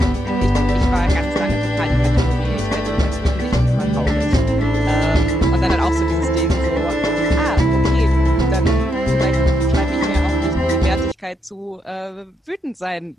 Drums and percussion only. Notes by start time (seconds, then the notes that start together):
0.01 kick, claves, shaker
0.14 closed hi-hat, shaker
0.41 closed hi-hat, shaker
0.55 cross-stick, shaker
0.68 closed hi-hat, claves, shaker
0.81 kick
0.95 closed hi-hat, shaker
1.09 kick, shaker
1.22 shaker
1.36 cross-stick, claves
1.50 closed hi-hat, shaker
1.63 shaker
1.77 closed hi-hat, shaker
2.04 closed hi-hat, shaker
2.17 kick, shaker
2.30 closed hi-hat, shaker
2.58 closed hi-hat, shaker
2.71 cross-stick, claves, shaker
2.84 closed hi-hat, shaker
2.98 kick
3.11 closed hi-hat, shaker
3.25 kick, shaker
3.39 claves, shaker
3.47 shaker
3.52 kick, cross-stick, shaker
3.61 shaker
3.67 shaker
3.80 shaker
3.93 closed hi-hat, shaker
4.06 kick, claves
4.21 closed hi-hat, shaker
4.30 kick, closed hi-hat
4.35 shaker
4.39 closed hi-hat
4.47 closed hi-hat, shaker
4.62 claves
4.74 closed hi-hat, shaker
4.80 shaker
4.85 shaker
4.89 shaker
4.94 shaker
4.98 shaker
5.01 closed hi-hat, shaker
5.15 kick
5.28 closed hi-hat, claves, shaker
5.41 kick, shaker
5.57 shaker
5.70 cross-stick
5.82 closed hi-hat, shaker
5.95 claves, shaker
6.09 closed hi-hat, shaker
6.37 closed hi-hat, shaker
6.50 kick, shaker
6.64 closed hi-hat, claves, shaker
6.89 closed hi-hat, shaker
7.03 cross-stick, shaker
7.08 shaker
7.12 shaker
7.15 closed hi-hat, shaker
7.19 shaker
7.22 claves, shaker
7.25 shaker
7.29 kick, shaker
7.45 closed hi-hat, shaker
7.57 kick, shaker
7.72 shaker
7.84 kick, cross-stick
7.99 closed hi-hat, claves
8.06 shaker
8.13 shaker
8.26 closed hi-hat, shaker
8.38 kick
8.53 closed hi-hat, shaker
8.66 kick, claves, shaker
8.80 shaker
9.07 closed hi-hat, shaker
9.20 cross-stick, shaker
9.33 closed hi-hat, claves, shaker
9.46 kick
9.60 closed hi-hat, shaker
9.73 kick, shaker
9.88 shaker
9.93 shaker
9.97 shaker
10.01 cross-stick, claves, shaker
10.10 closed hi-hat, shaker
10.15 shaker
10.29 shaker
10.42 closed hi-hat, shaker
10.69 closed hi-hat, claves, shaker
10.82 kick, shaker
10.97 closed hi-hat, shaker